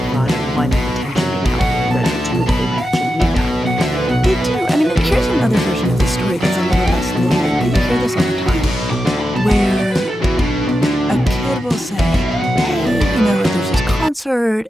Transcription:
Already playing: picked electric bass B1, distorted electric guitar B2
0.11 picked electric bass B1, distorted electric guitar B2, open hi-hat
0.26 picked electric bass D2, distorted electric guitar D3, snare, open hi-hat
0.56 picked electric bass B1, distorted electric guitar B2, open hi-hat
0.71 picked electric bass B1, distorted electric guitar B2, kick, open hi-hat
1.01 open hi-hat
1.16 picked electric bass F#2, distorted electric guitar F#3, snare, open hi-hat
1.45 picked electric bass B1, distorted electric guitar B2, kick, open hi-hat
1.60 picked electric bass B1, distorted electric guitar B2, lead electric guitar F#5, kick, open hi-hat
1.90 picked electric bass B1, distorted electric guitar B2, lead electric guitar A5, open hi-hat
2.04 picked electric bass D2, distorted electric guitar D3, lead electric guitar A5, snare, open hi-hat
2.33 picked electric bass B1, distorted electric guitar B2, open hi-hat
2.47 picked electric bass B1, distorted electric guitar B2, lead electric guitar B5, kick, open hi-hat
2.77 lead electric guitar F#5, open hi-hat
2.93 snare, open hi-hat
3.20 picked electric bass E2, distorted electric guitar E3, kick, open hi-hat
3.35 picked electric bass B1, distorted electric guitar B2, kick, open hi-hat
3.64 picked electric bass B1, distorted electric guitar B2, lead electric guitar F#5, open hi-hat
3.79 picked electric bass D2, distorted electric guitar D3, lead electric guitar E5, snare, open hi-hat
3.94 lead electric guitar B4
4.09 picked electric bass B1, distorted electric guitar B2, lead electric guitar F#5, open hi-hat
4.23 picked electric bass B1, distorted electric guitar B2, lead electric guitar E5, kick, open hi-hat
4.39 lead electric guitar B4
4.54 lead electric guitar F#5, open hi-hat
4.69 lead electric guitar E5, snare, open hi-hat
4.84 lead electric guitar B4
4.96 picked electric bass E2, distorted electric guitar E3, lead electric guitar B4, kick, open hi-hat
5.11 picked electric bass B1, distorted electric guitar B2, kick, open hi-hat
5.40 picked electric bass B1, distorted electric guitar B2, open hi-hat
5.54 picked electric bass D2, distorted electric guitar D3, snare, open hi-hat
5.84 picked electric bass B1, distorted electric guitar B2, open hi-hat
6.00 picked electric bass B1, distorted electric guitar B2, kick, open hi-hat
6.30 open hi-hat
6.42 picked electric bass F#2, distorted electric guitar F#3, lead electric guitar D5, snare, open hi-hat
6.58 lead electric guitar E5
6.70 picked electric bass B1, distorted electric guitar B2, lead electric guitar F#5, kick, open hi-hat
6.85 picked electric bass B1, distorted electric guitar B2, lead electric guitar A5, kick, open hi-hat
7.15 picked electric bass B1, distorted electric guitar B2, open hi-hat
7.30 picked electric bass D2, distorted electric guitar D3, snare, open hi-hat
7.44 lead electric guitar F#5
7.59 picked electric bass B1, distorted electric guitar B2, lead electric guitar E5, open hi-hat
7.74 picked electric bass B1, distorted electric guitar B2, lead electric guitar D5, kick, open hi-hat
7.88 lead electric guitar F#4
8.05 open hi-hat
8.18 picked electric bass F#2, distorted electric guitar F#3, snare, open hi-hat
8.47 picked electric bass B1, distorted electric guitar B2, kick, open hi-hat
8.62 picked electric bass B1, distorted electric guitar B2, kick, crash
8.90 picked electric bass B1, distorted electric guitar B2, lead electric guitar D6, crash
9.05 picked electric bass D2, distorted electric guitar D3, snare, crash
9.19 lead electric guitar B5
9.35 picked electric bass B1, distorted electric guitar B2, lead electric guitar A5, crash
9.48 picked electric bass B1, distorted electric guitar B2, lead electric guitar F#5, kick, crash
9.63 lead electric guitar E5
9.77 lead electric guitar D5, crash
9.92 lead electric guitar B4, snare, crash
10.07 lead electric guitar A4
10.22 picked electric bass E2, distorted electric guitar E3, lead electric guitar F#4, kick, crash
10.38 picked electric bass B1, distorted electric guitar B2, lead electric guitar D4, kick, crash
10.67 picked electric bass B1, distorted electric guitar B2, crash
10.81 picked electric bass D2, distorted electric guitar D3, snare, crash
11.11 picked electric bass B1, distorted electric guitar B2, crash
11.26 picked electric bass B1, distorted electric guitar B2, kick, crash
11.56 crash
11.70 snare, crash
11.99 picked electric bass E2, distorted electric guitar E3, kick, crash
12.13 picked electric bass B1, distorted electric guitar B2, lead electric guitar E5, kick, crash
12.29 lead electric guitar F#5
12.42 picked electric bass B1, distorted electric guitar B2, crash
12.56 picked electric bass D2, distorted electric guitar D3, snare, crash
12.72 lead electric guitar E5
12.85 picked electric bass B1, distorted electric guitar B2, lead electric guitar D5, crash
13.01 picked electric bass B1, distorted electric guitar B2, lead electric guitar D5, kick, crash
13.16 lead electric guitar B4
13.30 crash
13.44 picked electric bass F#2, distorted electric guitar F#3, snare, crash
13.74 picked electric bass B1, distorted electric guitar B2, lead electric guitar A5, kick, crash
13.88 picked electric bass B1, distorted electric guitar B2, kick, crash
14.02 lead electric guitar A5

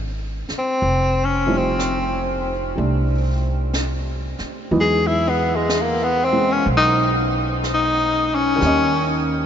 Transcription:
Already playing: upright bass G#1, grand piano C#3 E3 G#3 D#4 B4
0.49 muted upright bass stroke, snare
0.59 tenor saxophone C4
0.82 upright bass F1, brush sweep
1.24 tenor saxophone C#4
1.46 grand piano F3 G3 A3 C4 D#4
1.58 tenor saxophone C4
1.79 brush sweep, snare, hi-hat pedal
2.75 upright bass C2, grand piano G3 A3 D4, brush sweep
3.73 brush sweep, snare, hi-hat pedal
4.39 muted upright bass stroke, snare
4.71 upright bass E2, grand piano E3 F#3 G#3 B3 D#4, brush sweep
4.81 tenor saxophone G#4
5.07 tenor saxophone E4
5.29 tenor saxophone B3
5.56 tenor saxophone G#3
5.69 brush sweep, snare, hi-hat pedal
5.82 tenor saxophone A#3
6.04 tenor saxophone B3
6.25 tenor saxophone C4
6.33 grand piano G#3 B3 C#4 G#4
6.52 tenor saxophone C#4
6.66 upright bass B1, brush sweep
6.77 tenor saxophone D#4
7.64 brush sweep, snare, hi-hat pedal
7.74 tenor saxophone D#4
8.35 tenor saxophone C#4
8.56 grand piano D#3 G3
8.61 upright bass D#2, grand piano A#3 C#4, brush sweep, snare
8.67 grand piano D#5

